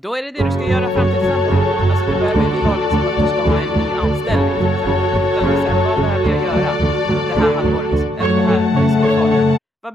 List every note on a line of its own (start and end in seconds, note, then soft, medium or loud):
0.39 0.48 F#1 soft
0.39 0.48 F#2 soft
0.39 0.66 C#3 soft
0.39 4.26 F#4 soft
0.39 4.26 A4 soft
0.39 2.31 C#5 soft
0.67 0.77 F#1 soft
0.67 0.77 F#2 soft
0.67 0.75 F#3 soft
0.95 1.04 F#1 soft
0.95 1.05 F#2 soft
0.95 1.03 C#3 soft
1.22 1.32 F#1 soft
1.22 1.32 F#2 soft
1.22 1.30 F#3 soft
1.50 1.60 F#1 soft
1.50 1.60 F#2 soft
1.50 1.77 C#3 soft
1.78 1.88 F#1 soft
1.78 1.89 F#2 soft
1.78 1.86 F#3 soft
2.06 2.16 F#1 soft
2.06 2.16 F#2 soft
2.06 2.14 C#3 soft
2.35 2.43 D2 soft
2.35 2.44 D2 soft
2.35 2.61 D3 soft
2.35 4.31 D5 soft
2.63 2.71 D2 soft
2.63 2.73 D2 soft
2.63 2.71 F#3 soft
2.91 3.00 D2 soft
2.91 2.99 D3 soft
3.18 3.26 D2 soft
3.18 3.27 D2 soft
3.18 3.28 F#3 soft
3.47 3.55 D2 soft
3.47 3.73 D3 soft
3.75 3.83 D2 soft
3.75 3.84 F#3 soft
4.03 4.11 D2 soft
4.03 4.11 D3 soft
4.29 4.38 F#1 soft
4.29 4.39 F#2 soft
4.29 4.57 C#3 soft
4.29 7.97 F#4 soft
4.29 7.96 A4 soft
4.29 6.25 C#5 soft
4.59 4.67 F#1 soft
4.59 4.67 F#2 soft
4.59 4.67 F#3 soft
4.86 4.94 F#1 soft
4.86 4.94 F#2 soft
4.86 4.94 C#3 soft
5.14 5.22 F#1 soft
5.14 5.22 F#2 soft
5.14 5.23 F#3 soft
5.41 5.49 F#1 soft
5.41 5.49 F#2 soft
5.41 5.69 C#3 soft
5.69 5.77 F#1 soft
5.69 5.78 F#2 soft
5.69 5.78 F#3 soft
5.97 6.06 F#1 soft
5.97 6.06 F#2 soft
5.97 6.05 C#3 soft
6.25 6.33 D2 soft
6.25 6.34 D2 soft
6.25 6.51 D3 soft
6.25 8.00 D5 soft
6.53 6.61 D2 soft
6.53 6.61 F#3 soft
6.81 6.89 D2 soft
6.81 6.90 D2 soft
6.81 6.89 D3 soft
7.08 7.16 D2 soft
7.08 7.17 D2 soft
7.08 7.17 F#3 soft
7.36 7.44 D2 soft
7.36 7.45 D2 soft
7.36 7.63 D3 soft
7.64 7.72 D2 soft
7.64 7.73 D2 soft
7.64 7.72 F#3 soft
7.92 8.00 D2 soft
7.92 8.01 D2 soft
7.92 8.00 D3 soft
8.19 8.28 F#2 soft
8.19 8.72 F#3 soft
8.19 9.59 A3 soft
8.19 8.46 A4 soft
8.19 8.46 C#5 soft
8.19 9.59 F#5 soft
8.19 9.59 A5 soft
8.47 8.56 F#2 soft
8.47 8.55 A4 soft
8.47 8.55 C#5 soft
8.75 8.83 F#2 soft
8.75 9.04 C#3 soft
8.75 8.84 A4 soft
8.75 8.84 C#5 soft
9.03 9.11 F#2 soft
9.03 9.32 D3 soft
9.03 9.30 A4 soft
9.03 9.29 C#5 soft
9.31 9.39 F#2 soft
9.31 9.59 C#3 soft
9.31 9.39 A4 soft
9.31 9.39 C#5 soft